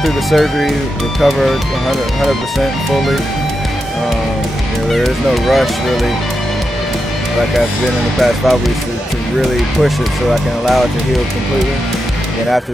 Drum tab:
CC |----------------|----------------|----------------|x---------------|
RD |x-x-x-x-x-x-x-x-|x-x-x-x-x-x-x-x-|x-x-x-x-x-x-x-x-|--x-x-x-x-x-x-x-|
SD |----o-------o---|----o--o----o---|----o-------o---|----o--o----o---|
BD |o------o--o--o--|o------o--o--o--|o-o---o---o-----|o------o--o--o--|

CC |----------------|
RD |x-x-x-x-x-x-x-x-|
SD |----o--o----o---|
BD |o------o--o--o--|